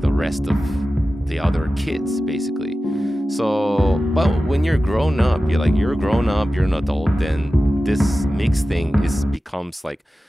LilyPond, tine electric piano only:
\new Staff \with { instrumentName = "Tine electric piano" } { \time 4/4 \key cis \mixolydian \tempo 4 = 128 <gis cis' eis'>1 | <ais cis' fis'>2 <gis cis' eis'>2 | <ais dis' fis'>2. <ais dis' fis'>4 | <gis cis' eis'>1 |
<gis cis' eis'>1 | }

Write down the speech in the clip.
the rest of the other kids, basically. So, but when you're grown up, you're like you're grown up, you're an adult, then this mixed thing is becomes like,